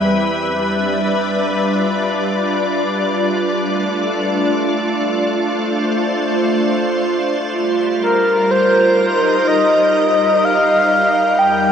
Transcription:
Already playing: ambient pad G3 B4 E5
0.47 ambient pad D4
0.75 ambient pad D5
1.39 ambient pad F4
3.64 ambient pad A3
5.39 ambient pad C5
7.48 ambient pad G3
8.03 soft synth lead A#4
8.16 ambient pad A#4
8.51 soft synth lead C5
8.81 ambient pad D#4
8.98 ambient pad D#5
9.47 soft synth lead D#5
10.45 soft synth lead F5
11.39 ambient pad E2, soft synth lead G5

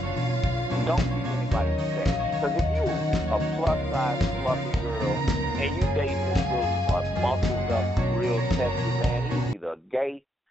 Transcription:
Already playing: fingered electric bass F#1, string section D3 F#3 B3 C#5, tine electric piano F#3 C#4 D4 B4, violin section F4 F5, vibraphone C#5
0.03 clean electric guitar D4 F#4 C#5
0.15 fingered electric bass B2, clean electric guitar D4 F#4 C#5, open hi-hat, low conga
0.31 muted clean electric guitar stroke
0.43 fingered electric bass B1, muted clean electric guitar stroke, kick, closed hi-hat
0.58 muted clean electric guitar stroke
0.70 fingered electric bass B2, tine electric piano F#3 C#4 D4 B4, clean electric guitar D4 F#4 C#5, open hi-hat, muted conga
0.84 fingered electric bass B2, muted clean electric guitar stroke
0.97 fingered electric bass B1, muted clean electric guitar stroke, kick, snare, closed hi-hat, high conga
1.11 clean electric guitar D4 F#4 C#5
1.24 fingered electric bass B2, clean electric guitar D4 F#4 C#5, open hi-hat, high conga
1.38 muted clean electric guitar stroke
1.51 fingered electric bass D#2, string section D#3 A#4, tine electric piano F#3 C#4 D#4 G#4, clean electric guitar D#4 F#4 C#5, violin section D#4 D#5, vibraphone C#5, kick, closed hi-hat, muted conga
1.59 tine electric piano A#4
1.78 fingered electric bass D#3, clean electric guitar D#4 F#4 D#5, open hi-hat
1.92 clean electric guitar D#4 F#4 C#5
2.05 fingered electric bass A#1, vibraphone F5, muted clean electric guitar stroke, kick, snare, closed hi-hat, high conga
2.20 clean electric guitar D#4 F#4 C#5
2.32 fingered electric bass D#3, clean electric guitar D#4 F#4 C#5, open hi-hat
2.47 muted clean electric guitar stroke
2.59 fingered electric bass D#2, violin section F#4 F#5, vibraphone D#5, muted clean electric guitar stroke, kick, closed hi-hat
2.74 muted clean electric guitar stroke, snare
2.86 fingered electric bass D#3, tine electric piano F3 C#4 D#4 A#4, clean electric guitar D#4 F#4 C#5, open hi-hat, muted conga, low conga
2.92 tine electric piano F#3
3.01 fingered electric bass D#3, muted clean electric guitar stroke
3.13 fingered electric bass D#2, muted clean electric guitar stroke, kick, snare, closed hi-hat, high conga
3.27 clean electric guitar D#4 F#4 C#5
3.40 fingered electric bass D#3, clean electric guitar D#4 F#4 C#5, open hi-hat, high conga
3.54 muted clean electric guitar stroke
3.62 vibraphone D#5
3.66 fingered electric bass C#2, string section C#3 F3 B3 D#4, tine electric piano F3 B3 D#4 G#4, clean electric guitar B3 F4 A#4, violin section F4 F5, vibraphone C#5, kick, closed hi-hat, muted conga
3.74 tine electric piano A#4
3.94 fingered electric bass C#3, clean electric guitar B3 F4 B4, open hi-hat, muted conga
4.08 clean electric guitar B3 F4 A#4
4.20 fingered electric bass G#1, muted clean electric guitar stroke, kick, snare, closed hi-hat, high conga
4.35 clean electric guitar B3 F4 A#4
4.47 fingered electric bass C#3, clean electric guitar B3 F4 A#4, open hi-hat, low conga
4.61 muted clean electric guitar stroke
4.74 fingered electric bass C#2, violin section A#4 A#5, muted clean electric guitar stroke, kick, closed hi-hat
4.89 muted clean electric guitar stroke
5.00 fingered electric bass C#3, tine electric piano F3 B3 D#4 A#4, clean electric guitar B3 F4 A#4, open hi-hat, muted conga, low conga
5.15 fingered electric bass C#3, muted clean electric guitar stroke
5.28 fingered electric bass C#2, muted clean electric guitar stroke, kick, snare, closed hi-hat, high conga
5.42 clean electric guitar B3 F4 A#4
5.54 fingered electric bass F1, clean electric guitar B3 F4 A#4, open hi-hat, high conga
5.68 muted clean electric guitar stroke
5.81 fingered electric bass F#1, tine electric piano F#3 A#3 F4 G#4, string section F#3 G#3 G#4, clean electric guitar A#3 F4 G#4, violin section G#4 G#5, vibraphone C#5, kick, closed hi-hat, muted conga
6.08 fingered electric bass F#2, clean electric guitar A#3 F4 A#4, open hi-hat, muted conga
6.22 clean electric guitar A#3 F4 G#4
6.31 vibraphone F#5, muted clean electric guitar stroke
6.35 fingered electric bass C#2, vibraphone F5, kick, snare, closed hi-hat, high conga
6.49 clean electric guitar A#3 F4 G#4
6.62 fingered electric bass F#2, clean electric guitar A#3 F4 G#4, open hi-hat
6.76 muted clean electric guitar stroke
6.89 fingered electric bass F#1, vibraphone D#5, kick, closed hi-hat
7.03 muted clean electric guitar stroke, snare
7.15 fingered electric bass F#2, tine electric piano F#3 A#3 F#4 G#4, clean electric guitar A#3 F4 G#4, open hi-hat, muted conga, low conga
7.30 fingered electric bass F#2, muted clean electric guitar stroke
7.43 fingered electric bass F#1, violin section F#4 F#5, muted clean electric guitar stroke, kick, snare, closed hi-hat, high conga
7.57 clean electric guitar A#3 F4 G#4
7.70 fingered electric bass F#2, clean electric guitar A#3 F4 G#4, open hi-hat, high conga
7.85 muted clean electric guitar stroke
7.96 fingered electric bass B1, tine electric piano D3 B3 C#4 F#4, string section D3 B3 C#4 F#4, clean electric guitar D4 F#4 C#5, violin section A#4 A#5, vibraphone C#5, kick, closed hi-hat, muted conga
8.23 fingered electric bass B2, clean electric guitar D4 F#4 D5, open hi-hat, muted conga
8.37 clean electric guitar D4 F#4 C#5
8.50 fingered electric bass F#1, muted clean electric guitar stroke, kick, snare, closed hi-hat, high conga
8.65 clean electric guitar D4 F#4 C#5
8.77 fingered electric bass B2, clean electric guitar D4 F#4 C#5, open hi-hat, low conga
8.91 muted clean electric guitar stroke
9.04 fingered electric bass B1, muted clean electric guitar stroke, kick, closed hi-hat
9.17 muted clean electric guitar stroke
9.29 fingered electric bass B2, tine electric piano D3 B3 C#4 F#4, clean electric guitar D4 F#4 C#5, open hi-hat, muted conga
9.44 fingered electric bass B2, muted clean electric guitar stroke

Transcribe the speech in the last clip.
Don't be anybody's fetish. Because if you a plus size fluffy girl and you dating this little uh, muscled up, real sexy man, he's either gay